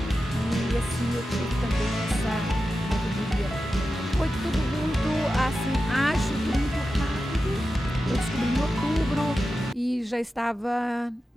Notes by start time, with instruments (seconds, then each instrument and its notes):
Already playing: distorted electric guitar A3 E4
0.09 picked electric bass E1, distorted electric guitar E3 G#3 B3 E4, kick, closed hi-hat
0.28 picked electric bass E1, closed hi-hat
0.49 picked electric bass E1, snare, closed hi-hat
0.69 picked electric bass E1, distorted electric guitar G#3 B3 E4, kick, closed hi-hat
0.74 distorted electric guitar E3
0.89 picked electric bass E1, closed hi-hat
1.11 closed hi-hat
1.30 picked electric bass E1, snare, closed hi-hat
1.51 picked electric bass B1, kick, closed hi-hat
1.71 picked electric bass A1, distorted electric guitar A3 C#4 E4, upright piano C#5, kick, crash
1.75 distorted electric guitar A4
1.89 picked electric bass A1, distorted electric guitar A4, upright piano E5, open hi-hat
1.94 distorted electric guitar C#4 E4
2.10 picked electric bass A1, distorted electric guitar A3 C#4 E4, upright piano F#5, kick, snare, open hi-hat
2.15 distorted electric guitar A4
2.30 picked electric bass A1, distorted electric guitar E4 A4, upright piano G#5, open hi-hat
2.35 distorted electric guitar C#4
2.42 snare
2.50 picked electric bass A1, distorted electric guitar A3 C#4 F#4, upright piano A5, kick, open hi-hat
2.54 distorted electric guitar A4
2.71 distorted electric guitar F#4 A4, open hi-hat
2.75 distorted electric guitar C#4
2.91 picked electric bass A1, distorted electric guitar A3 C#4, upright piano A5, kick, snare, open hi-hat
2.95 distorted electric guitar F#4 A4
3.11 picked electric bass C2, open hi-hat
3.31 picked electric bass C#2, distorted electric guitar C#3 G#3 C#4, upright piano F#5, kick, open hi-hat
3.35 distorted electric guitar E4 G#4
3.51 picked electric bass C#2, distorted electric guitar E4 G#4, upright piano E5, open hi-hat
3.55 distorted electric guitar C#4
3.71 picked electric bass C#2, distorted electric guitar G#3 C#4 E4 G#4, kick, snare, open hi-hat
3.92 picked electric bass F#2, distorted electric guitar E4 G#4, open hi-hat
3.96 distorted electric guitar C#4
4.05 snare
4.13 picked electric bass E1, distorted electric guitar E3 F#3 B3 E4 B4, kick, open hi-hat
4.31 picked electric bass D2, distorted electric guitar B3 E4 B4, open hi-hat
4.51 picked electric bass E1, distorted electric guitar E3 F#3 B3 E4 B4, kick, snare, open hi-hat
4.72 picked electric bass G#1, open hi-hat
4.91 picked electric bass A1, distorted electric guitar A3 C#4 E4 A4, kick, crash
4.96 upright piano C#5
5.11 picked electric bass A1, distorted electric guitar C#4 E4 A4, open hi-hat
5.16 upright piano E5
5.33 picked electric bass A1, distorted electric guitar A3 C#4 E4 A4, upright piano F#5, kick, snare, open hi-hat
5.52 picked electric bass A1, distorted electric guitar C#4 E4 A4, upright piano G#5, open hi-hat
5.71 picked electric bass A1, distorted electric guitar A3 C#4 F#4 A4, upright piano A5, kick, open hi-hat
5.94 distorted electric guitar C#4 F#4 A4, open hi-hat
6.12 picked electric bass A1, distorted electric guitar A3 C#4 F#4 A4, upright piano A5, kick, open hi-hat
6.16 snare
6.35 picked electric bass D2, open hi-hat
6.52 picked electric bass C#2, distorted electric guitar C#3 G#3 C#4 E4 G#4, upright piano F#5, kick, open hi-hat
6.72 picked electric bass C#2, distorted electric guitar E4 G#4, upright piano E5, open hi-hat
6.76 distorted electric guitar C#4
6.92 picked electric bass C#2, distorted electric guitar G#3 C#4 E4 G#4, kick, open hi-hat
6.96 snare
7.13 picked electric bass C#2, distorted electric guitar E4 G#4, open hi-hat
7.17 distorted electric guitar C#4
7.27 snare
7.34 picked electric bass E1, distorted electric guitar E3 F#3 B3 E4 B4, kick, open hi-hat
7.54 picked electric bass D2, distorted electric guitar E4 B4, open hi-hat
7.58 distorted electric guitar B3
7.74 picked electric bass E1, distorted electric guitar E3 F#3 B3 E4 B4, kick
7.85 kick
7.95 picked electric bass B1, kick
8.06 snare
8.14 picked electric bass A1, distorted electric guitar A3 C#4 E4 A4, upright piano F#5, kick, open hi-hat, crash
8.33 picked electric bass A1, distorted electric guitar E4 A4, open hi-hat
8.38 distorted electric guitar C#4, upright piano G#5
8.55 picked electric bass A1, distorted electric guitar A3 C#4 E4 A4, upright piano A5, kick, snare, open hi-hat
8.74 picked electric bass A1, distorted electric guitar E4 A4, upright piano B5, open hi-hat
8.79 distorted electric guitar C#4
8.88 snare
8.95 picked electric bass A1, distorted electric guitar A3 C#4 F#4 A4, kick, open hi-hat
9.14 distorted electric guitar C#4 F#4 A4, upright piano A5, open hi-hat
9.35 picked electric bass A1, distorted electric guitar A3 C#4 F#4 A4, kick, snare, open hi-hat
9.56 picked electric bass C2, open hi-hat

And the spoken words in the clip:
E assim, eu tive também essa, como é que eu diria? Foi tudo muito assim, ágil, tudo muito rápido. Eu descobri em outubro e já estava